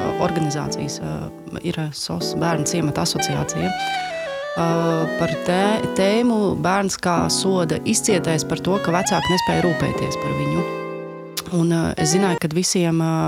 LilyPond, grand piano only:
\new Staff \with { instrumentName = "Grand piano" } { \time 4/4 \key e \major \tempo 4 = 97 <e a d' g'>4 <e a d' a'>2 r8 <e a d' fis'>8 | <e a d' g'>4 <e a d' fis'>2 r8 <e a d' g'>8 | <fis b e' gis'>4 <fis b e' gis'>2 r8 <cis fis b e' gis'>8~ | <cis fis b e' gis'>4 <cis fis b e' ais'>2 r8 <cis fis b e' gis'>8 |
<e a d' g'>4 <e a d' g'>2 r8 <e a d' fis'>8 | }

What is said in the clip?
Organizācijas ir SOS Bērnu ciemata asociācija. Par tē, tēmu bērns kā soda izcietējis par to, ka vecāki nespēja rūpēties par viņu. Un es zināju, ka visiem